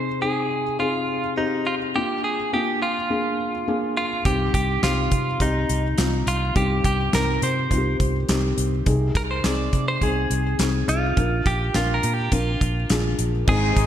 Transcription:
Already playing: C3 C4 D#4 G#4 C5
0.22 C4 D#4 G#4
0.79 C4 D#4 F4 G#4
1.37 C4 D#4 G4
1.67 F4
1.95 A#3 D4 F4 G4
2.24 G#4
2.53 A#3 D4 F4 G4
2.82 F4
3.10 A#3 D4 G#4
3.68 A#3 D4 G#4
3.97 F4
4.25 C2 G2 C4 D#4 G4, kick, closed hi-hat
4.54 C2 G4, kick, closed hi-hat
4.83 C2 C4 D#4 F4 G4, snare, clap, closed hi-hat
5.12 C3, kick, closed hi-hat
5.40 C2 C4 D#4 G4, kick, closed hi-hat
5.69 C2, closed hi-hat
5.98 C2 C4 D#4 F4, snare, clap, closed hi-hat
6.27 C2 F4, closed hi-hat
6.56 C2 G2 C4 D#4 G4, kick, closed hi-hat
6.84 C2 G4, kick, closed hi-hat
7.13 C2 C4 D#4 A#4, snare, clap, closed hi-hat
7.42 C3 C5, closed hi-hat
7.71 C2 C4 D#4 F4, kick, closed hi-hat
7.78 G4
8.00 C2, kick, closed hi-hat
8.29 C2 C4 D#4 G4, snare, clap, closed hi-hat
8.58 C2, closed hi-hat
8.86 C2 C3 C4 D#4 G#4, kick, closed hi-hat
9.15 C2 A#4, kick, snare, closed hi-hat
9.31 C5
9.44 C2 C4 D#4 G#4 D5, snare, clap, closed hi-hat
9.73 C3, kick, closed hi-hat
9.88 C5
10.01 C2 C4 D#4 G#4, kick, closed hi-hat
10.30 C2, closed hi-hat
10.59 C2 C4 D#4 G#4, snare, clap, closed hi-hat
10.88 C2 F4, closed hi-hat
11.17 A#1 D4 F4 A#4, kick, closed hi-hat
11.46 A#1 G4, kick, closed hi-hat
11.74 A#1 D4 F4 A#4, snare, clap, closed hi-hat
11.94 A#4
12.03 A#2, closed hi-hat
12.14 G4
12.32 A#1 D4 F4 A#4, kick, closed hi-hat
12.61 A#1, kick, closed hi-hat
12.90 A#1 D4 F4 G#4, snare, clap, closed hi-hat
13.19 A#1, closed hi-hat
13.47 G#1 G#2 C3 D#3 G#3 C4 D#4 G#4, kick, crash
13.76 G#1, kick, closed hi-hat

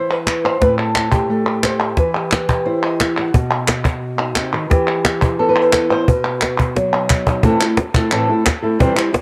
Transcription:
Already playing: E3 E4 C5 E5
0.09 B4, cajon slap
0.27 cajon slap, clap
0.44 C5
0.60 A2 A3 C4 E4 B4, cajon bass, cajon slap
0.78 A4
0.95 cajon slap, clap
1.12 G4, cajon bass
1.29 A3 A4
1.47 G4
1.63 C5, cajon slap, clap
1.81 cajon slap
1.97 E3 B4, cajon bass, cajon slap
2.15 G4
2.31 cajon slap, clap
2.49 G4, cajon bass, clap
2.65 E4 C5
2.84 D#5
3.00 E5, cajon slap, clap
3.18 F#5, cajon slap
3.34 B2, cajon bass
3.53 F#4
3.68 F#4, cajon slap, clap
3.85 F#4, cajon bass, clap
4.20 D#4
4.36 C3, cajon slap, clap
4.53 D#3, cajon slap, clap
4.70 E3 G4, cajon bass, cajon slap
5.05 cajon slap, clap
5.22 E4, cajon bass
5.39 B3 A4
5.49 B4
5.62 C5
5.73 B4, cajon slap, clap
5.91 C5, cajon slap
6.08 B2 B4, cajon bass
6.25 F#4
6.41 F#4, cajon slap, clap
6.59 F#4, cajon bass
6.76 F#3, cajon slap
6.93 D#4
7.09 cajon bass, clap
7.27 D#4, cajon bass, clap
7.43 A2 E3 A3 C4 E4 A4, cajon bass
7.61 A3 C4 E4 A4, clap
7.77 muted nylon-string guitar stroke, cajon slap
7.94 A3 C4 E4 A4, cajon bass, clap
8.11 A2 E3 A3 C4 E4 A4, clap
8.29 A3 C4 E4 A4
8.46 muted nylon-string guitar stroke, cajon bass, cajon slap, clap
8.62 A3 C4 E4 A4, cajon slap
8.79 C3 E3 G3 C4 E4 C5, cajon bass
8.95 G3 C4 E4 C5, clap
9.13 muted nylon-string guitar stroke, cajon slap

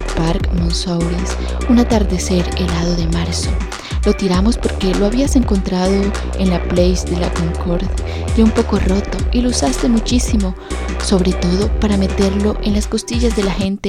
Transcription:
Already playing: E1 D4 F#4 G4 B4
0.06 clap, closed hi-hat
0.10 closed hi-hat
0.15 closed hi-hat
0.20 closed hi-hat
0.27 closed hi-hat
0.40 E1, kick
0.58 kick
0.70 closed hi-hat
1.00 B1 D4 F#4 G4 C#5, open hi-hat
1.18 D4 F#4 G4 B4, snare
1.31 clap, closed hi-hat
1.48 closed hi-hat
1.61 D4 F#4 G4 D5, closed hi-hat
1.91 D2, kick, closed hi-hat
2.22 open hi-hat
2.33 C#2
2.39 D4 F#4 G4 B4, clap, snare
2.52 D2, closed hi-hat
2.69 clap, closed hi-hat
2.82 E1
3.00 kick
3.12 E2, closed hi-hat
3.42 E2 D4 F#4 G4 C#5, kick, open hi-hat
3.60 D4 F#4 G4 B4, snare
3.73 clap, closed hi-hat
3.91 kick, snare, closed hi-hat
4.03 D4 F#4 G4 D5, closed hi-hat
4.34 E1, kick, closed hi-hat
4.64 D2, open hi-hat
4.81 E1 D4 F#4 G4 B4, snare, closed hi-hat
4.95 clap, closed hi-hat
5.12 closed hi-hat
5.25 E1, kick
5.42 kick
5.55 closed hi-hat
5.85 B1 D4 F#4 G4 C#5, open hi-hat
6.03 D4 F#4 G4 B4, snare
6.16 clap, closed hi-hat
6.33 closed hi-hat
6.46 D4 F#4 G4 D5, closed hi-hat
6.76 D2, kick, closed hi-hat
7.07 open hi-hat
7.24 D4 F#4 G4 B4, clap, snare, closed hi-hat
7.33 closed hi-hat
7.37 D2, clap, closed hi-hat
7.55 closed hi-hat
7.67 E1
7.85 kick
7.97 E2, closed hi-hat
8.27 D4 F#4 G4 C#5, kick, open hi-hat
8.45 D4 F#4 G4 B4, snare
8.58 D2, clap, closed hi-hat
8.76 kick, snare, closed hi-hat
8.88 D4 F#4 G4 D5, closed hi-hat
9.06 E1
9.19 E1, kick, closed hi-hat
9.49 D2, open hi-hat
9.54 open hi-hat
9.58 open hi-hat
9.62 open hi-hat
9.66 E1 D4 F#4 G4 B4, snare, closed hi-hat, open hi-hat
9.70 open hi-hat
9.73 open hi-hat
9.76 clap, closed hi-hat, open hi-hat
9.97 closed hi-hat
10.10 E1, kick
10.28 kick
10.40 closed hi-hat
10.70 B1 D4 F#4 G4 C#5, open hi-hat
10.88 D4 F#4 G4 B4, snare
11.01 clap, closed hi-hat
11.19 closed hi-hat
11.31 D4 F#4 G4 D5, closed hi-hat
11.61 D2, kick, closed hi-hat
11.92 open hi-hat
12.02 C#2
12.09 D4 F#4 G4 B4, clap, snare, closed hi-hat
12.22 D2, clap, closed hi-hat
12.40 closed hi-hat
12.52 E1
12.70 kick
12.83 closed hi-hat
13.12 D4 F#4 G4 B4, kick, open hi-hat
13.22 open hi-hat
13.30 D4 F#4 G4 B4, snare, closed hi-hat, open hi-hat
13.37 open hi-hat
13.43 E1, clap, closed hi-hat
13.61 E2, kick, snare, closed hi-hat

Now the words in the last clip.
Parc Montsouris, un atardecer helado de marzo. Lo tiramos porque lo habías encontrado en la Place de la Concorde, ya un poco roto, y lo usaste muchísimo sobre todo para meterlo en las costillas de la gente